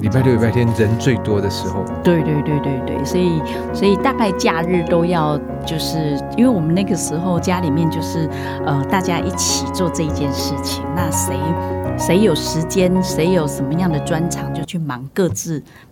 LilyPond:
<<
  \new Staff \with { instrumentName = "Grand piano" } { \time 4/4 \key fis \major \tempo 4 = 132 \tuplet 3/2 { cis''8 <cis'' ais''>8 fis'8 ais''8 <cis'' ais''>8 fis'8 cis''8 <cis'' ais''>8 fis'8 ais''8 <cis'' ais''>8 fis'8 } | \tuplet 3/2 { cis''8 <cis'' ais''>8 fis'8 ais''8 <cis'' ais''>8 fis'8 cis''8 <cis'' ais''>8 fis'8 ais''8 <cis'' ais''>8 fis'8 } | \tuplet 3/2 { b'8 <b' b''>8 fis'8 b''8 <b' b''>8 fis'8 bis'8 <bis' gis''>8 fis'8 gis''8 <bis' gis''>8 fis'8 } | \tuplet 3/2 { cis''8 <cis'' gis''>8 eis'8 gis''8 <cis'' gis''>8 eis'8 cis''8 <cis'' gis''>8 eis'8 gis''8 <cis'' gis''>8 eis'8 } |
\tuplet 3/2 { cis''8 <cis'' ais''>8 fis'8 ais''8 <cis'' ais''>8 fis'8 cis''8 <cis'' ais''>8 fis'8 ais''8 <cis'' ais''>8 fis'8 } | \tuplet 3/2 { cis''8 <cis'' b''>8 gis'8 b''8 <cis'' b''>8 gis'8 cis''8 <cis'' b''>8 gis'8 b''8 <cis'' b''>8 gis'8 } | \tuplet 3/2 { cis''8 <cis'' ais''>8 fis'8 ais''8 <cis'' ais''>8 fis'8 dis''8 <dis'' ais''>8 fis'8 ais''8 <dis'' ais''>8 fis'8 } | \tuplet 3/2 { cis''8 <cis'' ais''>8 fis'8 ais''8 <cis'' ais''>8 fis'8 cis''8 <cis'' gis''>8 eis'8 gis''8 <cis'' gis''>8 eis'8 } | }
  \new Staff \with { instrumentName = "Grand piano" } { \time 4/4 \key fis \major \tuplet 3/2 { fis,4 ais8~ ais8 r8 ais8 cis4 ais8~ ais8 r8 ais8 } | \tuplet 3/2 { e,4 ais8~ ais8 r8 ais8 e,4 ais8~ ais8 r8 ais8 } | \tuplet 3/2 { dis,4 b8~ b8 r8 b8 dis,4 bis8~ bis8 r8 bis8 } | \tuplet 3/2 { cis,4 cis'8~ cis'8 r8 cis'8 gis,4 cis'8~ cis'8 r8 cis'8 } |
\tuplet 3/2 { fis,4 cis'8~ cis'8 r8 cis'8 cis4 cis'8~ cis'8 r8 cis'8 } | \tuplet 3/2 { eis,4 cis'8~ cis'8 r8 cis'8 eis,4 cis'8~ cis'8 r8 cis'8 } | \tuplet 3/2 { fis,4 cis'8~ cis'8 r8 cis'8 b,,4 dis'8~ dis'8 r8 dis'8 } | \tuplet 3/2 { cis,4 cis'8~ cis'8 r8 cis'8 cis,4 cis'8~ cis'8 r8 cis'8 } | }
>>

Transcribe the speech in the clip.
礼拜六、礼拜天人最多的时候。对对对对对，所以所以大概假日都要，就是因为我们那个时候家里面就是呃大家一起做这一件事情，那谁谁有时间，谁有什么样的专长就去忙，各自